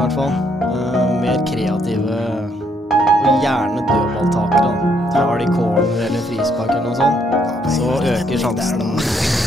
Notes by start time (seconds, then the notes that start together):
Already playing: D#2 A#4 D#5 F#5
0.27 F#3
0.61 A#3 F5
0.93 F#3 D#5
1.27 D#3 A#4 D#5 F#5
1.60 F#3
1.93 G#2
2.28 D#4
2.60 G#4
2.91 D#4 G#5
2.99 A#5
3.07 G#5
3.25 C4 C5 D#5 G#5
3.58 D#4
3.88 C#2 C#5 F5 A#5
4.21 F3
4.52 G#3 C#5 F5 G#5
4.82 F3
5.14 C#3 G#4 C#5 F5
5.45 F3
5.76 A#2 F4 C5
6.09 C#4
6.38 A#3 D#5
6.69 C#4 F5
7.00 A#3 G#5
7.32 C#4 A#4 D#5 F#5
7.64 D#2
7.98 F#3
8.29 A#3
8.61 F#3
8.94 D#3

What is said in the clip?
hvert fall. Uh, mer kreative og gjerne dødballtakere. da. Tar de corner eller frispark eller noe sånt, så øker sjansen